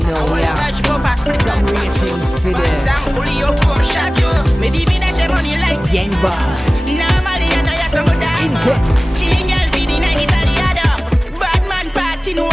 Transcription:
0.00 0.55 A1 loud
0.00 10.77 A3 medium
0.00 10.77 C4 medium
0.00 4.77 G4 medium
0.16 closed hi-hat medium
0.27 0.49 C4 medium
0.27 0.49 E4 medium
0.27 0.49 G4 medium
0.27 0.49 B4 medium
0.27 closed hi-hat medium
0.57 1.03 C2 medium
0.57 clap loud
0.57 closed hi-hat medium
0.87 1.02 C4 loud
0.87 1.02 E4 medium
0.87 1.02 G4 medium
0.87 1.02 B4 loud
0.87 closed hi-hat medium
1.05 1.33 A1 medium
1.05 kick loud
1.17 closed hi-hat medium
1.35 1.93 C2 medium
1.35 1.45 C4 medium
1.35 1.45 E4 medium
1.35 1.45 G4 medium
1.35 1.45 B4 loud
1.47 2.64 C4 medium
1.47 2.64 E4 medium
1.47 2.64 G4 medium
1.47 kick medium
1.47 cross-stick soft
1.47 closed hi-hat medium
1.77 clap loud
1.77 closed hi-hat medium
2.07 closed hi-hat medium
2.37 kick loud
2.37 closed hi-hat medium
2.55 3.13 A1 loud
2.55 closed hi-hat medium
2.67 2.89 C4 medium
2.67 2.89 E4 medium
2.67 2.89 G4 medium
2.67 2.89 B4 medium
2.67 closed hi-hat medium
2.86 kick loud
2.97 clap loud
2.97 closed hi-hat medium
3.16 3.43 A1 medium
3.27 3.42 C4 medium
3.27 3.42 E4 medium
3.27 3.42 G4 medium
3.27 3.42 B4 loud
3.27 closed hi-hat medium
3.45 3.73 A1 loud
3.57 closed hi-hat medium
3.75 3.85 C4 medium
3.75 3.85 E4 medium
3.75 3.85 G4 medium
3.75 3.85 B4 loud
3.87 5.04 C4 medium
3.87 5.04 E4 medium
3.87 5.04 G4 medium
3.87 5.04 C5 medium
3.87 closed hi-hat soft
3.90 closed hi-hat soft
3.93 closed hi-hat soft
3.96 closed hi-hat soft
3.96 closed hi-hat medium
4.02 closed hi-hat medium
4.17 clap loud
4.17 closed hi-hat medium
4.36 4.75 C2 medium
4.47 closed hi-hat medium
4.77 5.35 A1 loud
4.77 9.57 D4 medium
4.77 kick loud
4.77 closed hi-hat medium
4.96 closed hi-hat medium
5.07 5.29 C4 medium
5.07 5.29 E4 medium
5.07 5.29 G4 medium
5.07 5.29 B4 medium
5.07 closed hi-hat medium
5.37 5.83 C2 loud
5.37 clap loud
5.37 closed hi-hat medium
5.67 5.82 C4 loud
5.67 5.82 E4 medium
5.67 5.82 G4 medium
5.67 5.82 B4 loud
5.67 closed hi-hat medium
5.85 6.13 A1 medium
5.85 kick loud
5.97 closed hi-hat medium
6.15 6.73 C2 loud
6.15 6.25 C4 medium
6.15 6.25 E4 medium
6.15 6.25 G4 medium
6.15 6.25 B4 loud
6.27 7.44 C4 medium
6.27 7.44 E4 medium
6.27 7.44 G4 medium
6.27 7.44 C5 medium
6.27 kick medium
6.27 cross-stick soft
6.27 closed hi-hat medium
6.57 clap loud
6.57 closed hi-hat medium
6.87 closed hi-hat medium
7.17 kick loud
7.17 closed hi-hat medium
7.36 7.93 A1 loud
7.36 closed hi-hat medium
7.47 7.69 C4 medium
7.47 7.69 E4 medium
7.47 7.69 G4 medium
7.47 7.69 B4 medium
7.47 closed hi-hat medium
7.65 kick loud
7.65 clap soft
7.77 clap loud
7.77 closed hi-hat medium
7.96 8.23 A1 medium
8.07 8.22 C4 loud
8.07 8.22 E4 medium
8.07 8.22 G4 medium
8.07 8.22 B4 loud
8.07 closed hi-hat medium
8.26 8.83 A1 loud
8.37 closed hi-hat medium
8.55 8.65 C4 medium
8.55 8.65 E4 medium
8.55 8.65 G4 medium
8.55 8.65 B4 loud
8.67 9.84 C4 medium
8.67 9.84 E4 medium
8.67 9.84 G4 medium
8.67 9.84 C5 medium
8.67 closed hi-hat medium
8.85 8.95 G1 loud
8.85 closed hi-hat soft
8.97 9.43 A1 loud
8.97 clap loud
8.97 closed hi-hat medium
9.16 cross-stick soft
9.27 closed hi-hat medium
9.45 9.55 G1 medium
9.57 10.15 A1 loud
9.57 10.77 G4 medium
9.57 kick loud
9.57 closed hi-hat medium
9.75 closed hi-hat medium
9.87 10.09 C4 medium
9.87 10.09 E4 medium
9.87 10.09 G4 medium
9.87 10.09 B4 medium
9.87 closed hi-hat medium
10.17 10.63 C2 medium
10.17 clap loud
10.17 closed hi-hat medium
10.47 10.62 C4 medium
10.47 10.62 E4 medium
10.47 10.62 G4 medium
10.47 10.62 B4 loud
10.47 closed hi-hat medium
10.47 shaker medium
10.65 10.77 A1 medium
10.65 kick loud

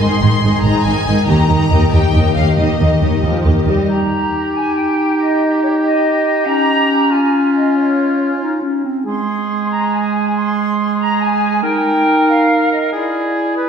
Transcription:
0.00 0.08 G#1 soft
0.00 0.08 G#2 soft
0.00 0.21 D#3 soft
0.00 0.22 D#4 soft
0.00 0.21 G#4 soft
0.00 0.21 D#5 soft
0.00 0.64 C6 medium
0.21 0.29 G#1 soft
0.21 0.30 G#2 soft
0.21 0.42 D#3 soft
0.21 0.42 D#4 soft
0.21 0.42 G#4 soft
0.21 0.42 D#5 soft
0.42 0.50 G#1 soft
0.42 0.52 G#2 soft
0.42 0.64 D#3 soft
0.42 0.64 D#4 soft
0.42 0.64 G#4 soft
0.42 0.64 D#5 soft
0.63 0.71 G#1 soft
0.63 0.73 G#2 soft
0.63 0.86 D#3 soft
0.63 0.86 D#4 soft
0.63 0.83 G#4 soft
0.63 0.83 D#5 soft
0.63 0.85 A#5 medium
0.83 0.93 G#1 soft
0.83 0.94 G#2 soft
0.83 1.08 D#3 soft
0.83 1.05 G#4 soft
0.83 1.05 D#5 soft
0.83 1.27 G#5 medium
0.87 1.07 D#4 soft
1.06 1.14 G#1 soft
1.06 1.16 G#2 soft
1.06 1.28 D#3 soft
1.06 1.28 D#4 soft
1.06 1.28 G#4 soft
1.06 1.26 D#5 soft
1.27 1.36 D#2 soft
1.27 1.37 D#2 soft
1.27 1.48 D#3 soft
1.27 1.48 D#4 soft
1.27 1.47 G4 soft
1.27 1.48 D#5 soft
1.27 1.91 A#5 medium
1.48 1.57 D#2 soft
1.48 1.58 D#2 soft
1.48 1.70 D#3 soft
1.48 1.70 D#4 soft
1.48 1.69 G4 soft
1.48 1.69 D#5 soft
1.70 1.78 D#2 soft
1.70 1.80 D#2 soft
1.70 1.91 D#3 soft
1.70 1.91 D#4 soft
1.70 1.90 G4 soft
1.70 1.90 D#5 soft
1.91 1.99 D#2 soft
1.91 2.01 D#2 soft
1.91 2.13 D#3 soft
1.91 2.13 D#4 soft
1.91 2.12 G4 soft
1.91 2.12 D#5 soft
1.91 2.36 G5 medium
2.13 2.21 D#2 soft
2.13 2.24 D#2 soft
2.13 2.34 D#3 soft
2.13 2.34 D#4 soft
2.13 2.34 G4 soft
2.13 2.34 D#5 soft
2.35 2.43 D#2 soft
2.35 2.45 D#2 soft
2.35 2.56 D#3 soft
2.35 2.56 D#4 soft
2.35 2.56 G4 soft
2.35 2.57 D#5 soft
2.35 2.57 F5 medium
2.57 2.65 D#2 soft
2.57 2.67 D#2 soft
2.57 2.78 D#3 soft
2.57 2.77 D#4 soft
2.57 2.79 G4 soft
2.57 3.22 D#5 soft
2.57 2.78 D#5 soft
2.79 2.87 D#2 soft
2.79 2.89 D#2 soft
2.79 3.00 D#3 soft
2.79 3.00 D#4 soft
2.79 3.00 G4 soft
2.79 3.00 D#5 soft
3.01 3.09 D#2 soft
3.01 3.10 D#2 soft
3.01 3.23 D#3 soft
3.01 3.23 D#4 soft
3.01 3.22 G4 soft
3.01 3.21 D#5 soft
3.22 3.31 D#2 soft
3.22 3.32 D#2 soft
3.22 3.43 F3 soft
3.22 3.41 G4 soft
3.22 3.42 D#5 soft
3.43 3.54 D#2 soft
3.43 3.67 D#3 soft
3.43 3.65 G4 soft
3.43 3.65 D#5 soft
3.66 3.75 D#2 soft
3.66 3.89 G3 soft
3.66 3.88 G4 soft
3.66 3.88 D#5 soft
3.88 6.42 D#4 soft
3.88 7.12 G4 soft
3.88 4.49 A#5 medium
4.53 4.74 G#5 medium
4.76 5.17 G5 medium
5.18 5.60 D#5 medium
5.61 5.67 C#5 medium
5.83 6.46 D#5 medium
6.46 8.32 C#4 medium
6.46 7.11 A#5 medium
7.11 8.84 F4 soft
7.11 7.54 G#5 medium
7.55 7.76 D#5 soft
7.75 8.39 C#5 medium
8.40 8.60 D#4 soft
8.62 8.83 C#4 soft
8.84 9.05 C4 soft
9.06 11.65 G#3 medium
9.06 11.60 G#4 soft
9.06 9.66 C6 medium
9.70 9.91 A#5 medium
9.92 10.35 G#5 medium
10.34 10.98 C6 medium
10.99 11.20 A#5 medium
11.20 11.63 G#5 medium
11.62 12.75 D#4 medium
11.62 12.90 A#4 medium
11.62 12.26 G5 medium
12.28 12.70 F5 medium
12.71 12.92 D#5 medium
12.92 13.69 E4 soft
12.92 13.52 G#4 soft
12.92 13.69 D5 medium
13.57 13.69 B4 soft

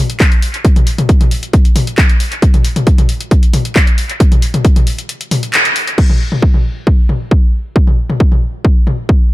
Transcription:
0.10 closed hi-hat soft
0.20 kick loud
0.20 clap loud
0.20 closed hi-hat medium
0.32 closed hi-hat soft
0.42 open hi-hat medium
0.54 closed hi-hat soft
0.65 kick loud
0.65 closed hi-hat medium
0.76 closed hi-hat medium
0.76 mid tom loud
0.87 open hi-hat loud
0.98 closed hi-hat soft
0.98 mid tom loud
1.09 kick loud
1.09 closed hi-hat medium
1.21 closed hi-hat soft
1.21 mid tom loud
1.31 open hi-hat medium
1.43 closed hi-hat medium
1.53 kick loud
1.53 closed hi-hat medium
1.65 closed hi-hat medium
1.76 open hi-hat loud
1.76 mid tom loud
1.87 closed hi-hat soft
1.98 kick loud
1.98 clap loud
1.98 closed hi-hat medium
2.09 closed hi-hat medium
2.20 open hi-hat medium
2.32 closed hi-hat soft
2.42 kick loud
2.42 closed hi-hat medium
2.54 closed hi-hat medium
2.54 mid tom medium
2.65 open hi-hat loud
2.76 closed hi-hat medium
2.76 mid tom medium
2.87 kick loud
2.87 closed hi-hat medium
2.98 closed hi-hat medium
2.98 mid tom loud
3.09 open hi-hat medium
3.21 closed hi-hat medium
3.31 kick loud
3.31 closed hi-hat medium
3.43 closed hi-hat medium
3.54 open hi-hat loud
3.54 mid tom loud
3.65 closed hi-hat soft
3.76 kick loud
3.76 clap loud
3.76 closed hi-hat medium
3.87 closed hi-hat medium
3.98 open hi-hat medium
4.10 closed hi-hat medium
4.20 kick loud
4.20 closed hi-hat medium
4.32 closed hi-hat medium
4.32 mid tom medium
4.42 open hi-hat loud
4.54 closed hi-hat medium
4.54 mid tom loud
4.65 kick loud
4.65 closed hi-hat medium
4.76 closed hi-hat medium
4.76 mid tom loud
4.87 open hi-hat medium
4.99 closed hi-hat medium
5.09 closed hi-hat medium
5.21 closed hi-hat medium
5.31 open hi-hat loud
5.31 mid tom medium
5.43 closed hi-hat medium
5.54 clap loud
5.54 closed hi-hat medium
5.65 closed hi-hat medium
5.76 open hi-hat medium
5.87 closed hi-hat soft
5.98 kick loud
5.98 crash medium
6.10 mid tom medium
6.32 mid tom medium
6.42 kick loud
6.54 mid tom medium
6.87 kick loud
7.09 mid tom medium
7.31 kick loud
7.76 kick loud
7.87 mid tom medium
8.10 mid tom medium
8.20 kick loud
8.32 mid tom medium
8.65 kick loud
8.87 mid tom medium
9.09 kick loud

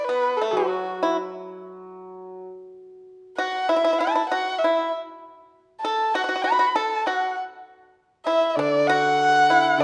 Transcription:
0.05 0.38 B4 medium
0.09 0.37 B3 medium
0.37 0.53 A4 medium
0.41 0.54 A3 medium
0.51 2.42 F#3 medium
0.51 1.15 F#4 medium
0.57 0.99 F#3 medium
1.03 1.16 E4 medium
3.38 3.67 F#4 medium
3.38 3.71 F#5 medium
3.69 3.75 E4 medium
3.69 4.00 E5 medium
3.76 3.83 E4 medium
3.84 3.91 E4 medium
3.93 3.99 E4 medium
3.99 4.06 E4 medium
3.99 4.29 A5 medium
4.07 4.13 E4 soft
4.15 4.21 E4 medium
4.30 4.59 F#4 medium
4.30 4.60 F#5 medium
4.59 4.90 E5 medium
4.64 4.91 E4 medium
5.81 6.12 A4 medium
5.81 6.16 A5 medium
6.15 6.21 F#4 medium
6.15 6.44 F#5 medium
6.24 6.28 F#4 medium
6.29 6.34 F#4 medium
6.36 6.42 F#4 medium
6.42 6.50 F#4 medium
6.42 6.67 B5 medium
6.52 6.58 F#4 soft
6.59 6.65 F#4 medium
6.67 6.76 B5 medium
6.75 7.04 A4 medium
6.75 7.08 A5 medium
7.07 7.35 F#4 medium
7.07 7.36 F#5 medium
8.26 8.55 E4 medium
8.26 8.50 E5 medium
8.50 8.57 E5 medium
8.56 9.77 D3 medium
8.56 8.87 D4 medium
8.56 8.89 D5 medium
8.87 9.46 F#4 medium
8.87 9.82 F#5 loud
9.50 9.79 E4 medium
9.78 9.83 D3 medium

